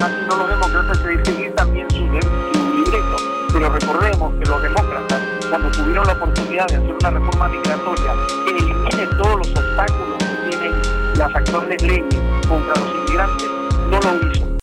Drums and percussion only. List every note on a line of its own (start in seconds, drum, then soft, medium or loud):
0.31 closed hi-hat medium
0.63 closed hi-hat loud
0.94 kick medium
0.94 closed hi-hat medium
1.25 snare loud
1.25 closed hi-hat loud
1.58 closed hi-hat medium
1.90 kick loud
1.90 closed hi-hat loud
2.22 kick medium
2.22 closed hi-hat medium
2.54 snare loud
2.54 closed hi-hat loud
2.86 closed hi-hat medium
3.18 closed hi-hat loud
3.49 kick medium
3.49 closed hi-hat medium
3.80 snare loud
3.80 closed hi-hat loud
4.01 kick medium
4.13 kick medium
4.13 closed hi-hat medium
4.45 kick loud
4.45 closed hi-hat loud
4.77 kick medium
4.77 closed hi-hat medium
5.09 snare loud
5.09 closed hi-hat loud
5.42 closed hi-hat medium
5.73 closed hi-hat loud
6.05 kick loud
6.05 closed hi-hat medium
6.36 snare loud
6.36 closed hi-hat loud
6.68 closed hi-hat medium
7.00 kick loud
7.00 closed hi-hat medium
7.32 kick medium
7.32 closed hi-hat medium
7.64 snare loud
7.64 closed hi-hat loud
7.97 closed hi-hat medium
8.29 closed hi-hat loud
8.60 kick medium
8.60 closed hi-hat medium
8.91 snare loud
8.91 closed hi-hat loud
9.12 kick medium
9.24 kick medium
9.24 closed hi-hat medium
9.44 closed hi-hat medium
9.56 kick loud
9.56 closed hi-hat medium
9.88 kick medium
9.88 closed hi-hat medium
10.20 snare loud
10.20 closed hi-hat loud
10.52 closed hi-hat medium
10.84 closed hi-hat loud
11.15 kick medium
11.15 closed hi-hat medium
11.46 snare loud
11.46 closed hi-hat loud
11.79 closed hi-hat medium
12.11 kick loud
12.11 closed hi-hat loud
12.43 kick medium
12.43 closed hi-hat medium
12.75 snare loud
12.75 closed hi-hat loud
13.07 closed hi-hat medium
13.39 closed hi-hat loud
13.71 kick medium
13.71 closed hi-hat medium
14.02 snare loud
14.02 closed hi-hat loud
14.22 kick medium
14.34 kick medium
14.34 closed hi-hat medium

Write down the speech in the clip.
haciendo los demócratas es seguir también su, su libreto. Pero recordemos que los demócratas, cuando tuvieron la oportunidad de hacer una reforma migratoria que elimine todos los obstáculos que tienen las actuales leyes contra los inmigrantes, no lo hizo.